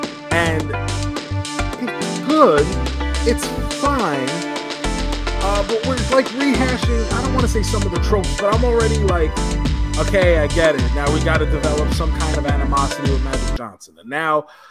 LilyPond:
<<
  \new Staff \with { instrumentName = "Analog synth pad" } { \time 4/4 \key g \mixolydian \tempo 4 = 106 <d' d''>1~ | <d' d''>1~ | <d' d''>1 | <d' b''>1~ |
<d' b''>1~ | <d' b''>1 | }
  \new Staff \with { instrumentName = "Clean electric guitar" } { \time 4/4 \key g \mixolydian r8 <f' g' b'>16 r8 <f' g' b'>16 r4 r16 <f' g' d''>16 r16 <f' g' b'>16 r8 | r8 <d' e' b'>16 r8 <d' e' b'>16 r4 r16 <d' e' b'>16 r16 <d' e' b'>16 <e' f' a'>8~ | <e' f' a'>16 r16 <e' f' a'>16 r8 <e' f' a'>16 r4 r16 <e' f' a'>16 r16 <e' f' a'>16 r8 | <f' g' b' d''>8 r4. <f' g' b' d''>16 r8 <f' g' b' d''>16 r4 |
<f' g' b' d''>8 r4. <f' g' b' e''>16 r8 <f' g' b' d''>16 r4 | <e' b' c'' d''>8 r4. <e' b' c'' e''>16 r8 <e' b' c'' d''>16 r8 <f' a' c'' e''>8 | }
  \new Staff \with { instrumentName = "Electric grand piano" } { \time 4/4 \key g \mixolydian r8 <f a b d' a'>16 r2 r8. <f a b d' g'>16 r16 | r8 <e b c' d' g'>8 r4 <e b c' d' a'>16 r4. r16 | r8 <f a c' e' a'>16 r2 r8. <f a c' e' g'>16 r16 | r8 <f a b d' g'>8 r4 <f a b d' a'>16 r4. r16 |
r8 <f a b d' a'>16 r2 r8. <f a b d' g'>16 r16 | r8 <e b c' d' g'>8 r4 <e b c' d' a'>16 r4. r16 | }
  \new Staff \with { instrumentName = "Analog synth bass" } { \clef bass \time 4/4 \key g \mixolydian r8 g,,16 g,,4 r8 g,16 r16 g,,16 r4 | r8 c,16 c,4 r16 g,,16 g,,16 r16 c,16 r4 | r8 f,,16 f,,4 r8 f,16 c,16 r8. c,16 r16 | r8 g,,16 g,,4 r16 g,16 g,16 f,,16 r8. d,8~ |
d,16 r16 g,,16 g,,4 r8 g,16 f,,16 r8. c,8~ | c,16 r16 c,16 c,4 r16 g,,16 g,,16 g,,16 r8. f,,8 | }
  \new DrumStaff \with { instrumentName = "Drums" } \drummode { \time 4/4 <hh bd sn>8 hho16 hh16 <hh bd>8 <hho sn>16 hh16 <hh bd sn>8 hho16 <hh sn>16 <hh bd>8 <hho sn>16 hh16 | <hh bd sn>8 <hho sn>16 hh16 <hh bd sn>8 <hho sn>16 hh16 <hh bd sn>8 <hho sn>16 hh16 <hh bd sn>8 <hho sn>16 hh16 | <hh bd sn>16 sn16 <hho sn>16 <hh sn>16 <hh bd sn>16 sn16 <hho sn>16 <hh sn>16 <hh bd sn>16 sn16 <hho sn>16 <hh sn>16 <hh bd sn>16 sn16 <hho sn>16 <hh sn>16 | <cymc hh bd>8 hho16 hh16 <hh bd sn>8 hho16 hh16 <hh bd>8 hho16 hh16 <hh bd sn>8 hho16 hh16 |
<hh bd>8 hho16 hh16 <hh bd sn>8 hho16 hh16 <hh bd>8 hho16 hh16 <hh bd sn>8 hho16 hh16 | <hh bd>8 hho16 hh16 <hh bd sn>8 hho16 hh16 <hh bd>8 hho16 hh16 <hh bd sn>8 hho16 hh16 | }
>>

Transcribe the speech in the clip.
and it's good. It's fine. Uh, but we're like rehashing. I don't want to say some of the tropes, but I'm already like, okay, I get it. Now we got to develop some kind of animosity with Magic Johnson, and now